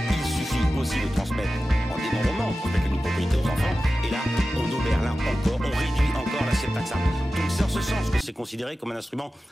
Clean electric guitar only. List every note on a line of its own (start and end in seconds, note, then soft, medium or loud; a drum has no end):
0.08 0.30 A#3 medium
0.08 0.23 D#4 medium
0.08 0.22 G4 medium
0.08 0.22 C5 medium
0.23 muted clean electric guitar stroke medium
0.36 muted clean electric guitar stroke soft
0.50 0.67 A#3 soft
0.50 0.67 D#4 medium
0.50 0.66 G4 medium
0.50 0.66 C5 medium
0.77 muted clean electric guitar stroke medium
0.89 1.11 A#3 medium
0.89 1.04 D#4 medium
0.89 1.03 G4 medium
0.89 1.03 C5 medium
1.04 muted clean electric guitar stroke soft
1.16 muted clean electric guitar stroke soft
1.30 1.42 A#3 medium
1.30 1.42 D#4 medium
1.30 1.43 G4 medium
1.30 1.44 C5 medium
1.42 1.64 C4 medium
1.42 1.57 D#4 medium
1.42 1.56 A4 medium
1.42 1.56 D#5 medium
1.56 muted clean electric guitar stroke soft
1.69 1.91 C4 medium
1.69 1.84 D#4 loud
1.69 1.83 A4 loud
1.69 1.83 C5 medium
1.84 muted clean electric guitar stroke soft
1.96 2.10 C4 medium
1.96 2.10 D#4 medium
1.96 2.09 A4 medium
1.96 2.09 C5 medium
2.10 2.21 C4 soft
2.10 2.22 D#4 medium
2.10 2.22 A4 medium
2.10 2.24 D#5 medium
2.22 2.44 C4 medium
2.22 2.37 D#4 medium
2.22 2.36 A4 medium
2.22 2.36 C5 medium
2.37 muted clean electric guitar stroke soft
2.50 muted clean electric guitar stroke soft
2.64 2.82 C4 medium
2.64 2.81 D#4 soft
2.64 2.81 A4 soft
2.64 2.81 C5 medium
2.92 muted clean electric guitar stroke soft
3.04 3.26 C4 medium
3.04 3.19 D#4 medium
3.04 3.18 A4 medium
3.04 3.17 C5 loud
3.19 muted clean electric guitar stroke soft
3.31 muted clean electric guitar stroke soft
3.44 3.56 C4 soft
3.44 3.57 D#4 soft
3.44 3.57 A4 medium
3.44 3.58 C5 medium
3.57 3.79 C4 medium
3.57 3.72 D#4 medium
3.57 3.71 A4 medium
3.57 3.71 D#5 medium
3.71 muted clean electric guitar stroke soft
3.84 4.06 A#3 medium
3.84 3.99 D#4 medium
3.84 3.98 G4 medium
3.84 3.97 C5 loud
3.99 muted clean electric guitar stroke medium
4.11 4.25 A#3 medium
4.11 4.25 D#4 medium
4.11 4.25 G4 medium
4.11 4.25 C5 medium
4.25 4.37 A#3 medium
4.25 4.37 D#4 medium
4.25 4.38 G4 medium
4.25 4.39 D#5 medium
4.38 4.60 A#3 medium
4.38 4.53 D#4 medium
4.38 4.52 G4 medium
4.38 4.51 C5 medium
4.53 muted clean electric guitar stroke soft
4.65 muted clean electric guitar stroke medium
4.78 4.96 A#3 medium
4.78 4.95 D#4 medium
4.78 4.95 G4 medium
4.78 4.95 C5 medium
5.06 muted clean electric guitar stroke soft
5.18 5.40 A#3 medium
5.18 5.33 D#4 medium
5.18 5.33 G4 medium
5.18 5.32 C5 loud
5.33 muted clean electric guitar stroke soft
5.46 muted clean electric guitar stroke soft
5.60 5.71 A#3 medium
5.60 5.71 D#4 soft
5.60 5.73 G4 medium
5.60 5.73 C5 medium
5.72 5.94 C4 medium
5.72 5.86 D#4 medium
5.72 5.85 A4 medium
5.72 5.85 D#5 loud
5.86 muted clean electric guitar stroke medium
5.98 6.20 C4 medium
5.98 6.13 D#4 loud
5.98 6.13 A4 loud
5.98 6.11 C5 loud
6.13 muted clean electric guitar stroke soft
6.25 6.39 C4 medium
6.25 6.39 D#4 medium
6.25 6.38 A4 medium
6.25 6.38 C5 medium
6.39 6.51 C4 medium
6.39 6.51 D#4 medium
6.39 6.52 A4 medium
6.39 6.53 D#5 medium
6.52 6.74 C4 medium
6.52 6.67 D#4 medium
6.52 6.66 A4 medium
6.52 6.65 C5 medium
6.67 muted clean electric guitar stroke medium
6.79 muted clean electric guitar stroke soft
6.93 7.10 C4 soft
6.93 7.10 D#4 soft
6.93 7.10 A4 medium
6.93 7.09 C5 medium
7.21 muted clean electric guitar stroke soft
7.33 7.54 C4 medium
7.33 7.48 D#4 medium
7.33 7.47 A4 loud
7.33 7.46 C5 medium
7.48 muted clean electric guitar stroke soft
7.60 muted clean electric guitar stroke soft
7.75 7.85 C4 medium
7.75 7.86 D#4 soft
7.75 7.86 A4 medium
7.75 7.87 C5 medium
7.86 8.08 C4 medium
7.86 8.00 D#4 medium
7.86 8.00 A4 medium
7.86 8.00 D#5 medium
8.00 muted clean electric guitar stroke soft
8.13 8.21 A#3 medium
8.13 8.21 D#4 medium
8.13 8.21 G4 medium
8.13 8.21 C5 loud